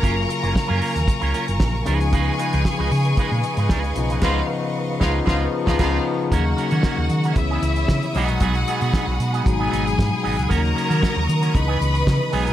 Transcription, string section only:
0.00 1.82 A#4 medium
0.00 1.82 F5 medium
0.00 1.85 G#5 medium
0.00 6.27 C#6 medium
1.86 6.28 B4 medium
1.86 6.28 D#5 medium
1.86 6.28 F5 medium
6.32 7.36 A#4 medium
6.32 7.35 D#5 medium
6.32 7.36 F#5 medium
6.32 7.36 C#6 medium
7.35 8.14 C#5 medium
7.35 8.14 E5 medium
7.35 10.47 B5 medium
7.35 9.43 D#6 medium
8.15 10.48 G#4 medium
8.15 11.52 F#5 medium
9.47 12.52 D#6 medium
10.52 11.54 A#4 medium
10.52 12.32 C#6 medium
11.55 12.52 B4 medium
11.55 12.32 D#5 medium
12.33 12.52 F#5 medium
12.33 12.52 G#5 medium

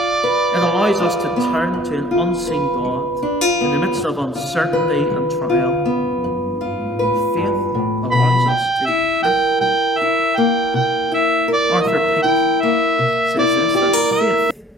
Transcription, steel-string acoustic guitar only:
0.00 0.17 G2 medium
0.00 1.00 F4 medium
0.24 2.46 B4 medium
0.61 1.29 G3 medium
1.00 2.10 F4 medium
1.36 3.60 B3 medium
1.74 2.41 G2 medium
2.11 3.22 F4 medium
2.47 3.93 B4 medium
2.85 3.53 G3 medium
3.23 3.41 D4 medium
3.41 3.98 F4 soft
3.61 3.94 B3 medium
3.97 4.65 G2 medium
4.35 5.48 F4 medium
4.73 6.98 B4 medium
5.10 5.78 G3 medium
5.49 6.60 F4 soft
5.86 8.44 B3 medium
6.24 6.91 G2 medium
6.61 8.44 F4 medium
6.99 8.44 B4 medium
7.37 7.74 G2 medium
7.75 8.11 A2 medium
8.12 8.49 B2 medium
8.49 9.16 C3 medium
8.88 10.01 E4 medium
9.25 11.47 A#4 medium
9.61 10.28 G3 medium
10.01 11.10 E4 soft
10.38 12.62 A#3 medium
10.74 11.41 C3 medium
11.12 12.23 E4 medium
11.48 12.94 A#4 medium
11.86 12.53 G3 medium
12.24 12.94 E4 medium
12.63 14.51 A#3 medium
12.99 13.66 C3 medium
13.37 14.48 E4 medium
13.75 13.93 G4 medium
13.93 14.51 A#4 soft
14.11 14.51 G3 medium

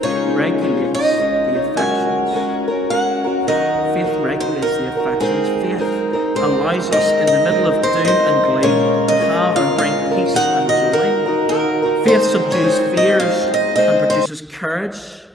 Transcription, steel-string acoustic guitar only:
0.03 0.94 C#5 medium
0.94 1.77 D#5 medium
1.77 2.90 G#5 medium
2.90 3.48 F#5 medium
3.48 4.40 D#5 medium
4.40 4.61 C5 medium
4.62 5.20 A#4 medium
5.20 5.74 G#4 medium
6.36 6.92 C5 medium
6.92 7.26 D#5 loud
7.27 7.80 D#5 loud
7.83 8.04 C5 medium
8.05 8.66 C5 medium
8.05 8.59 D#5 medium
8.63 9.08 C#5 medium
9.08 9.55 D#5 medium
9.56 9.76 F5 loud
9.78 10.36 F5 loud
10.36 10.69 F#5 loud
10.69 10.92 D#5 medium
10.93 11.45 A#4 medium
11.49 12.02 A#4 medium
12.08 12.49 C5 loud
12.52 12.99 C#5 medium
12.97 13.19 D#5 medium
13.20 13.53 F5 medium
13.54 13.74 D#5 medium
13.76 14.08 D#5 medium
14.10 14.26 C5 medium

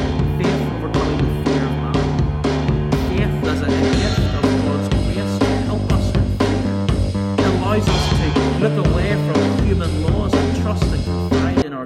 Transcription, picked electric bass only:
0.00 0.16 D2 medium
0.19 0.41 D2 medium
0.46 0.67 D2 medium
0.70 0.92 A1 medium
0.94 1.16 D2 medium
1.20 1.41 D2 medium
1.45 1.66 D2 medium
1.69 1.91 D2 medium
1.94 2.16 D2 medium
2.19 2.40 D2 medium
2.44 2.66 D2 medium
2.68 2.90 D2 medium
2.93 3.15 D2 medium
3.18 3.39 D2 medium
3.42 3.85 F1 medium
3.93 4.12 G1 medium
4.18 4.37 G1 medium
4.42 4.62 G1 medium
4.66 4.86 G2 medium
4.91 5.11 G1 loud
5.16 5.36 G2 medium
5.41 5.61 G1 loud
5.66 5.85 G1 loud
5.90 6.09 G1 medium
6.15 6.34 G1 medium
6.40 6.59 G1 medium
6.65 6.84 G2 medium
6.89 7.08 G1 loud
7.14 7.33 G2 loud
7.39 7.58 G1 loud
7.64 7.83 G1 loud
7.87 8.07 D2 medium
8.12 8.31 D2 medium
8.37 8.56 D2 medium
8.62 8.81 D3 loud
8.85 9.04 D2 medium
9.10 9.29 D3 loud
9.35 9.54 G2 loud
9.59 9.78 F1 medium
9.85 10.04 F1 medium
10.08 10.27 F1 medium
10.34 10.53 F1 medium
10.57 10.77 F2 loud
10.81 11.01 F1 loud
11.06 11.26 F2 medium
11.31 11.50 F1 medium
11.56 11.62 F1 medium

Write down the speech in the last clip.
faith overcoming the fear of man, faith as a, a gift of God's grace to help us in fear. It allows us to look away from human laws and trust and confide in our